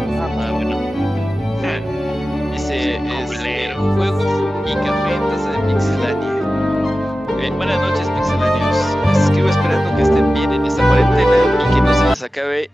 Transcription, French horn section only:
0.06 F#3 D4
0.93 E3 B3
1.38 G3 C#4
1.85 F#3 D4
3.75 G3 D4
4.20 G3 D4
4.65 G3 D4
5.53 A3 C4
6.40 A3 C4
7.27 A3 D4
8.60 A3 D4
9.02 A#3 D4
9.46 A#3 D4
9.89 A#3 D4
10.34 A3
10.77 G3 D4
11.21 G3 D4
11.64 G3 D4

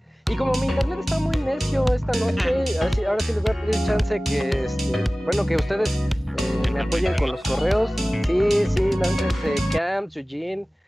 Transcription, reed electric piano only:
0.27 F#3 B3 C#4 A#5
2.13 F#3 B3 C#4 A#4
2.40 F#3 C#4 G#4
3.72 F#3 C#4 G#4 F5
4.51 F#3 C#4 D#4 B4
6.37 F#3 B3 C#4 A4
6.64 F#3 B3 C#4 A4
7.96 F#3 B3 C#4 A4
8.76 F#3 B3 C#4 A#5

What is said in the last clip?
Y como mi internet está muy necio esta noche, ahora sí les voy a pedir chance que, este, bueno, que ustedes eh, me apoyen con los correos. Sí, sí, láncense Camps, Eugene.